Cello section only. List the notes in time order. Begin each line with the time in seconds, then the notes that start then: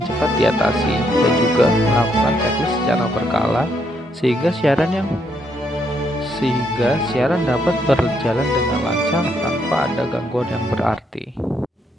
0.08 A3
0.58 G#3
0.84 F#3
1.10 B3
1.61 A3
1.87 G#3
2.12 A3
2.38 G#3
2.65 F#3
3.17 E3
4.23 A3
4.75 F#3
5.01 E3
5.27 D3
6.29 A3
6.81 G#3
7.07 F#3
7.32 E3
8.09 G#3
8.22 A3
8.34 B3
8.72 C#4
8.85 D4
9.23 E4
9.35 D4
9.60 B3
9.86 G#3
10.38 A3
10.90 F#3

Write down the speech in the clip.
cepat diatasi dan juga melakukan checklist secara berkala sehingga siaran yang sehingga siaran dapat berjalan dengan lancar tanpa ada gangguan yang berarti.